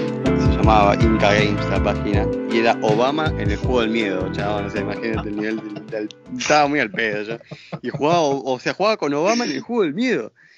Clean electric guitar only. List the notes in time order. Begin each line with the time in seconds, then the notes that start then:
0.07 muted clean electric guitar stroke
0.25 D4 E4 F4 C5
1.00 D4 E4 F4 C5
1.57 D4 E4 F4 C5
2.50 C4 D4 G4 B4
2.88 muted clean electric guitar stroke
3.07 muted clean electric guitar stroke
3.45 muted clean electric guitar stroke
4.01 D4 E4 G4 B4
4.57 D4 E4 G4 D5
4.76 C4 D4 G4 B4
5.51 C4 D4 G4 D5
5.88 muted clean electric guitar stroke
6.08 muted clean electric guitar stroke
6.26 D4 E4 F4 C5
7.00 D4 E4 F4 B4
7.57 D4 E4 F4 D5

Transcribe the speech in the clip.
se llamaba Inca Games la página y era Obama en el juego del miedo, chabón. O sea, imagínate el nivel del, del- Estaba muy al pedo yo. Y jugaba, o, o sea, jugaba con Obama en el juego del miedo.